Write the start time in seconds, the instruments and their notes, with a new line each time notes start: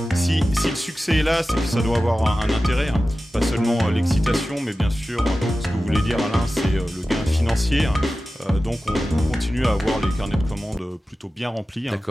0.11 detuned saw bass F2, finger snap, closed hi-hat
0.34 closed hi-hat
0.41 detuned saw bass G#1, kick, open hi-hat
0.57 detuned saw bass G#1, finger snap, closed hi-hat, high woodblock
0.64 snare
0.80 closed hi-hat
0.87 open hi-hat
1.03 closed hi-hat
1.11 kick
1.26 closed hi-hat
1.34 open hi-hat
1.49 detuned saw bass A#1, closed hi-hat, high woodblock
1.57 snare
1.72 detuned saw bass A#2, closed hi-hat
1.80 kick, open hi-hat
1.95 detuned saw bass F2, finger snap, closed hi-hat
2.18 detuned saw bass D#2, closed hi-hat
2.26 kick, open hi-hat, high woodblock
2.41 detuned saw bass A#1, finger snap, closed hi-hat
2.49 snare
2.65 kick, closed hi-hat, high woodblock
2.72 open hi-hat
2.88 closed hi-hat
2.95 detuned saw bass A#1, kick
3.11 closed hi-hat
3.18 open hi-hat
3.34 detuned saw bass A#1, closed hi-hat
3.41 snare
3.57 detuned saw bass A#2, closed hi-hat
3.65 open hi-hat
3.80 detuned saw bass F2, finger snap, closed hi-hat
4.03 closed hi-hat
4.11 detuned saw bass G#1, kick, open hi-hat
4.26 detuned saw bass G#1, finger snap, closed hi-hat, high woodblock
4.34 snare
4.49 closed hi-hat
4.57 open hi-hat
4.72 closed hi-hat
4.80 kick
4.95 closed hi-hat
5.03 open hi-hat
5.18 detuned saw bass A#1, closed hi-hat, high woodblock
5.26 snare
5.41 detuned saw bass A#2, snare, closed hi-hat
5.49 kick, open hi-hat
5.65 detuned saw bass F2, finger snap, closed hi-hat
5.88 detuned saw bass D#2, closed hi-hat
5.95 detuned saw bass G#1, kick, open hi-hat, high woodblock
6.11 detuned saw bass A#2, finger snap, closed hi-hat
6.18 snare
6.34 detuned saw bass F2, kick, snare, closed hi-hat, high woodblock
6.41 open hi-hat
6.57 snare, closed hi-hat
6.65 detuned saw bass D#1, kick
6.80 closed hi-hat
6.88 open hi-hat
7.03 detuned saw bass D#1, closed hi-hat
7.11 snare
7.26 detuned saw bass D#2, closed hi-hat
7.34 open hi-hat
7.49 detuned saw bass A#1, finger snap, closed hi-hat
7.72 closed hi-hat
7.80 detuned saw bass C#2, kick, open hi-hat
7.95 detuned saw bass C#2, finger snap, closed hi-hat, high woodblock
8.03 snare
8.18 closed hi-hat
8.26 open hi-hat
8.41 closed hi-hat
8.49 kick
8.64 closed hi-hat
8.72 open hi-hat
8.88 detuned saw bass D#1, closed hi-hat, high woodblock
8.95 snare
9.11 detuned saw bass D#2, closed hi-hat
9.18 kick, open hi-hat
9.34 detuned saw bass A#1, finger snap, closed hi-hat
9.57 detuned saw bass G#1, closed hi-hat
9.64 kick, open hi-hat, high woodblock
9.80 detuned saw bass D#1, finger snap, closed hi-hat
9.88 snare
10.03 kick, closed hi-hat, high woodblock
10.11 open hi-hat
10.26 closed hi-hat
10.34 detuned saw bass D#1, kick
10.49 closed hi-hat
10.57 open hi-hat
10.72 detuned saw bass D#1, closed hi-hat